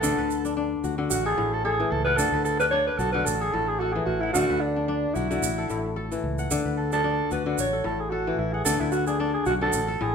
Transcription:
Already playing: D4 F#4 A4 F#5
0.03 D2 D3, shaker
0.18 D2 B4
0.31 shaker
0.45 D4, shaker
0.57 D4
0.84 D2 F#4, shaker
0.98 D3 F#4
1.10 A1 F#4, shaker
1.25 G#4 A4
1.38 A1 A2
1.53 A4
1.64 G#4 A4
1.80 E3
1.90 C#2 A4
2.04 B4 F#5
2.17 D2 D3 A4, shaker
2.32 D2 B4
2.44 A4, shaker
2.60 D4 B4, shaker
2.71 D4 C#5
2.87 B4
2.98 B1 F#4 A4, shaker
3.12 D3 F#4 B4
3.25 A1 A4, shaker
3.41 G#4 A4
3.53 A1 A2 A4
3.67 G#4
3.79 F#4 A4
3.93 E3 G#4
4.06 A1 F#4
4.20 E4 F#5
4.33 D2 D3 F#4, shaker
4.50 D2 B4
4.60 D4
4.76 D4
4.88 D4
5.14 B1 E4 F#4, shaker
5.31 D3 F#4, shaker
5.42 A1, shaker
5.58 A4
5.70 A1 A2, shaker
5.96 A4
6.12 E3, shaker
6.24 C#2
6.38 F#5, shaker
6.51 D2 D3, shaker
6.65 D2 B4
6.77 A4
6.92 D4 A4, shaker
7.04 D4
7.31 D2 F#4 B4, shaker
7.46 D3 F#4
7.58 A1 C#5, shaker
7.73 A4
7.84 A1 A2 A4
8.00 G#4
8.10 F#4 A4
8.27 E3
8.39 A1 E4
8.53 G#4 F#5
8.65 D2 D3 A4, shaker
8.80 D2 E4 B4
8.92 F#4, shaker
9.07 D4 G#4, shaker
9.19 D4 A4
9.34 G#4
9.46 B1 F#4, shaker
9.61 D3 F#4 A4
9.73 A1, shaker
9.88 A4
10.01 A1 A2 G#4

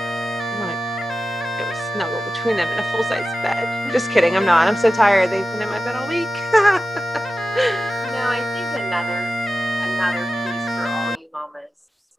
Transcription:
Already playing: A#2 A#3 D#5
0.40 D5
0.98 D5 F5
1.10 C5
1.41 C5 D5
1.71 D#5
1.79 D5
2.49 D#5
3.15 F5 G5
3.26 G5
3.34 F5
3.90 D5
4.42 C5
4.59 A#4
7.25 C5
7.30 A#4
7.37 G#4
7.90 A#4
8.05 A#4 C5
8.77 F5
9.47 D#5
10.12 F5
10.17 D5
10.29 D#5
10.33 D5
10.46 C5
10.51 D5
10.68 A#4
10.86 C5

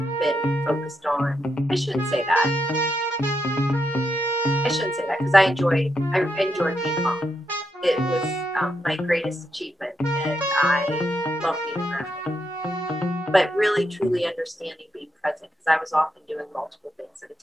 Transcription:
Already playing: C3 A#4
0.44 C#3
0.69 D#3
1.20 C#3
1.45 C3
1.58 C#3
1.70 C#3
1.95 C3 G#4
2.35 A#4
2.45 C#3
2.70 D#3 A#4
3.10 A#4
3.19 C#3 G#4
3.45 C3
3.57 C#3
3.70 C#3 A#4
3.95 C3
4.45 C#3
4.70 D#3
5.20 C#3
5.46 C3
5.59 C#3
5.71 C#3
5.97 C#3 F4
6.22 D#3 G#4
6.60 F3
6.75 A#4
6.85 D#3
6.97 F3
7.22 D#3
7.48 G#4
7.74 F#4
7.98 C3
8.23 D#3
8.61 F3
8.87 D#3
8.99 F3
9.24 D#3
10.00 C#3 A#4
10.25 D#3
10.40 C#5
10.63 F3
10.88 D#3 A#4
11.01 F3
11.26 D#3
11.40 G#4
11.51 A#4
11.76 F3 G#4
12.00 F#4, muted clean electric guitar stroke
12.26 D#3 F#4
12.65 F3
12.90 D#3
13.02 F3
13.28 D#3
13.77 F3
14.02 A#2

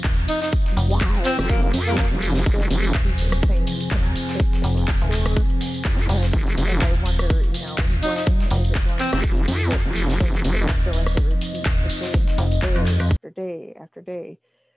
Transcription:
Already playing: F3 C4 C5 F5
0.04 D#1, kick, snare, clap, closed hi-hat
0.18 closed hi-hat
0.28 D#4, closed hi-hat, open hi-hat, tambourine
0.42 D#4, snare, tambourine
0.52 kick, closed hi-hat, tambourine
0.66 snare, closed hi-hat
0.77 F1, closed hi-hat, open hi-hat, tambourine
0.90 closed hi-hat, tambourine
1.01 kick, snare, clap, closed hi-hat
1.14 closed hi-hat
1.25 C4, snare, clap, closed hi-hat, open hi-hat, tambourine
1.38 F1 C4, cross-stick, open hi-hat, tambourine
1.49 A#3, kick, closed hi-hat, tambourine
1.63 A#3, closed hi-hat
1.73 F2, open hi-hat, tambourine
1.87 A#3, closed hi-hat, tambourine
1.98 A#3, kick, snare, clap, closed hi-hat
2.11 F1, closed hi-hat
2.22 closed hi-hat, open hi-hat, tambourine
2.35 snare, tambourine
2.46 F1 G#5, kick, closed hi-hat
2.60 snare
2.70 F1, closed hi-hat, open hi-hat, tambourine
2.84 closed hi-hat, tambourine
2.94 D#1, kick, snare, clap, closed hi-hat
3.08 closed hi-hat
3.18 closed hi-hat, open hi-hat, tambourine
3.32 cross-stick, closed hi-hat, tambourine
3.43 kick, closed hi-hat, tambourine
3.56 closed hi-hat
3.67 closed hi-hat, open hi-hat, tambourine
3.80 closed hi-hat, tambourine
3.91 D#1, kick, snare, clap, closed hi-hat
4.05 closed hi-hat
4.16 closed hi-hat, open hi-hat, tambourine
4.29 snare, tambourine
4.39 kick, closed hi-hat, tambourine
4.53 snare, closed hi-hat
4.64 F1, closed hi-hat, open hi-hat, tambourine
4.77 closed hi-hat, tambourine
4.88 kick, snare, clap, closed hi-hat, tambourine
5.01 D#1, closed hi-hat
5.12 snare, clap, closed hi-hat, open hi-hat, tambourine
5.26 cross-stick, open hi-hat, tambourine
5.37 kick, closed hi-hat
5.50 closed hi-hat
5.61 open hi-hat, tambourine
5.74 closed hi-hat, tambourine
5.85 F2, kick, snare, clap, closed hi-hat
5.98 closed hi-hat
6.09 F1, closed hi-hat, open hi-hat, tambourine
6.22 snare, tambourine
6.33 F1 F5, kick, closed hi-hat, tambourine
6.47 snare
6.57 F1, closed hi-hat, open hi-hat, tambourine
6.70 closed hi-hat, tambourine
6.82 D#1, kick, snare, clap, closed hi-hat
6.95 closed hi-hat
7.06 closed hi-hat, open hi-hat, tambourine
7.19 cross-stick, closed hi-hat, tambourine
7.30 kick, closed hi-hat
7.43 closed hi-hat
7.54 closed hi-hat, open hi-hat, tambourine
7.67 closed hi-hat, tambourine
7.78 D#1, kick, snare, clap, closed hi-hat
7.92 closed hi-hat
8.03 D#4, closed hi-hat, open hi-hat, tambourine
8.16 D#4, snare, tambourine
8.27 kick, closed hi-hat
8.40 snare, closed hi-hat
8.50 F1, closed hi-hat, open hi-hat, tambourine
8.64 closed hi-hat, tambourine
8.75 kick, snare, clap, closed hi-hat, tambourine
8.89 closed hi-hat
8.99 C4, snare, clap, closed hi-hat, open hi-hat, tambourine
9.12 F1 C4, cross-stick, open hi-hat, tambourine
9.24 kick, closed hi-hat
9.37 closed hi-hat
9.48 F2, open hi-hat, tambourine
9.61 closed hi-hat, tambourine
9.72 kick, snare, clap, closed hi-hat
9.85 F1, closed hi-hat
9.96 closed hi-hat, open hi-hat, tambourine
10.10 snare, tambourine
10.20 F1 D#5, kick, closed hi-hat, tambourine
10.34 snare
10.44 F1, closed hi-hat, open hi-hat, tambourine
10.58 closed hi-hat, tambourine
10.69 D#1, kick, snare, clap, closed hi-hat, tambourine
10.82 closed hi-hat
10.93 closed hi-hat, open hi-hat, tambourine
11.06 cross-stick, closed hi-hat, tambourine
11.17 kick, closed hi-hat, tambourine
11.31 closed hi-hat
11.41 closed hi-hat, open hi-hat, tambourine
11.55 closed hi-hat, tambourine
11.65 D#1, kick, snare, clap, closed hi-hat
11.79 closed hi-hat
11.89 closed hi-hat, open hi-hat, tambourine
12.03 snare, tambourine
12.14 kick, closed hi-hat
12.27 snare, closed hi-hat
12.38 F1, closed hi-hat, open hi-hat, tambourine
12.52 closed hi-hat, tambourine
12.62 kick, snare, clap, closed hi-hat
12.76 F2, closed hi-hat
12.86 snare, clap, closed hi-hat, open hi-hat, tambourine
13.00 F2, cross-stick, open hi-hat, tambourine
13.11 kick, closed hi-hat

